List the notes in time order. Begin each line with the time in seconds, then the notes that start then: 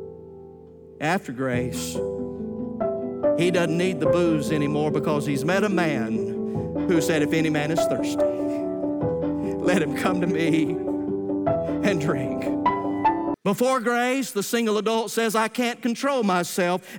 Already playing: E2 G3 B3 D4 G4 A4
1.53 E2
1.73 B3
1.95 G3 B4
2.18 B3
2.38 A3
2.59 B3
2.80 G3 E5
3.02 B3
3.23 D4 D5
3.43 B3
3.64 G3
3.85 B3
4.05 E2 C5
4.26 A3
4.46 G3
4.69 A3
4.90 G3
5.11 A3
5.33 G3
5.52 A3
5.71 E4
5.94 A3
6.15 G3
6.36 A3
6.55 E2
6.75 D4
6.95 F#3 B4
7.18 D4
7.36 C4
7.58 D4
7.77 F#3 E5
7.98 D4
8.18 F#4 D5
8.39 D4
8.60 F#3
8.83 D4
9.01 E2 B4
9.22 D4
9.43 G3
9.65 D4
9.86 C4
10.07 D4
10.26 G3
10.46 D4
10.66 F#4
10.87 D4
11.08 G3
11.29 D4
11.46 E2 E5
11.68 D4
11.87 G3
12.08 D4
12.27 C4
12.46 D4
12.66 G3 B5
12.84 D4
13.05 E4 A5
13.27 D4